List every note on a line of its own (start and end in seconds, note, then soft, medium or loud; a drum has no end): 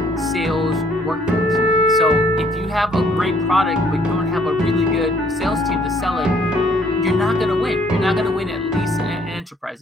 0.00 0.30 A1 medium
0.00 0.18 E4 medium
0.17 0.47 C#4 medium
0.45 1.12 A1 medium
0.45 0.93 E4 medium
0.45 frame drum soft
0.72 frame drum medium
0.91 1.03 F#4 medium
1.01 1.11 E4 medium
1.09 1.21 D4 medium
1.19 1.31 E4 medium
1.28 1.95 A1 medium
1.28 2.67 A4 loud
1.28 frame drum medium
1.55 frame drum medium
2.10 2.78 A1 medium
2.10 frame drum medium
2.38 frame drum medium
2.93 3.61 A1 medium
2.93 3.24 F#4 medium
2.93 frame drum medium
3.21 3.52 E4 medium
3.21 frame drum medium
3.50 3.81 C#4 medium
3.76 4.43 A1 medium
3.76 3.86 E4 medium
3.76 frame drum medium
3.85 3.92 D4 medium
3.91 4.34 E4 medium
4.05 frame drum medium
4.33 4.60 F#4 medium
4.59 5.27 A1 medium
4.59 5.19 E4 medium
4.59 frame drum medium
4.87 frame drum medium
5.18 5.46 D4 medium
5.42 6.09 A1 medium
5.42 6.01 C#4 medium
5.42 frame drum medium
5.69 frame drum medium
5.99 6.28 B3 medium
6.25 6.92 A1 medium
6.25 6.56 G#4 loud
6.25 frame drum medium
6.52 6.84 F#4 medium
6.52 frame drum medium
6.82 7.10 E4 medium
7.07 7.74 A1 medium
7.07 7.66 F#4 medium
7.07 frame drum medium
7.35 frame drum medium
7.65 7.90 G#4 medium
7.90 8.57 A1 medium
7.90 8.38 F#4 medium
7.90 frame drum medium
8.17 frame drum medium
8.38 8.47 F#4 medium
8.46 8.76 E4 medium
8.72 9.40 A1 medium
8.72 9.29 D4 medium
8.72 frame drum medium
9.00 frame drum medium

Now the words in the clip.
sales workforce. So if you have a great product, but you don't have a really good sales team to sell it, you're not going to win. You're not going to win at least in an enterprise.